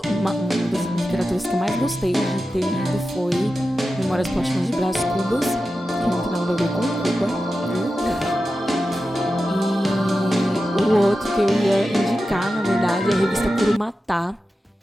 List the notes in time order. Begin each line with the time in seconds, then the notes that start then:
0.03 A#1 D4, kick, closed hi-hat
0.27 D4, closed hi-hat
0.50 A#2, snare, closed hi-hat
0.74 F2 E4, snare, closed hi-hat
0.98 D4, closed hi-hat
1.09 A#2
1.21 closed hi-hat
1.44 F4, closed hi-hat
1.68 C2 E4, kick, closed hi-hat
1.91 closed hi-hat
2.14 C3 E4, snare, closed hi-hat
2.38 G2, closed hi-hat
2.62 E4, closed hi-hat
2.73 C3
2.85 D4, closed hi-hat
3.08 closed hi-hat
3.32 C2 C4, kick, closed hi-hat
3.55 C4, closed hi-hat
3.79 C3, snare, closed hi-hat
4.02 G2 D4, closed hi-hat
4.25 C4, kick, closed hi-hat
4.37 C3
4.49 snare, closed hi-hat
4.72 E4, closed hi-hat
4.94 A#1 A3 C4 D4 F4, kick, closed hi-hat
5.19 closed hi-hat
5.42 A#2 F4, snare, closed hi-hat
5.65 F2, closed hi-hat
5.88 F4, closed hi-hat
6.00 A#2
6.12 E4, closed hi-hat
6.35 closed hi-hat
6.58 A#1 D4, kick, closed hi-hat
6.82 D4, snare, closed hi-hat
7.04 A#2, snare, closed hi-hat
7.28 F2 E4, closed hi-hat
7.51 D4, closed hi-hat
7.63 A#2
7.75 closed hi-hat
7.97 F4, closed hi-hat
8.20 F1 A3 C4 E4 F4 G4, kick, closed hi-hat
8.45 closed hi-hat
8.68 F2 F4, snare, closed hi-hat
8.91 C2, snare, closed hi-hat
9.14 F4, closed hi-hat
9.26 F2
9.38 E4, closed hi-hat
9.62 closed hi-hat
9.83 A#1 C4 D4 F4 G4, kick, closed hi-hat
10.08 D4, closed hi-hat
10.31 A#2, snare, closed hi-hat
10.54 F2 E4, closed hi-hat
10.78 D4, kick, closed hi-hat
10.90 A#2
11.02 closed hi-hat
11.25 F4, snare, closed hi-hat
11.47 A#2 D3 A3 C4 D4, kick, crash
11.72 closed hi-hat
11.95 A#2 F4, snare, closed hi-hat
12.18 G4 A#4, closed hi-hat
12.29 D3
12.42 closed hi-hat
12.64 A#2 F4, closed hi-hat
12.88 E4 C5, closed hi-hat
13.00 A#2 A4
13.11 D3 C4 A4 A#4, kick, closed hi-hat
13.35 A#2 D4, closed hi-hat
13.58 A4, snare, closed hi-hat
13.70 A#2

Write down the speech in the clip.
uma- Um das literaturas que eu mais gostei de ter lido foi Memórias Póstumas de Brás Cubas, que não tem nada a ver com Cuba, viu, gente? E o outro que eu ia indicar, na verdade, é a revista Curumatá.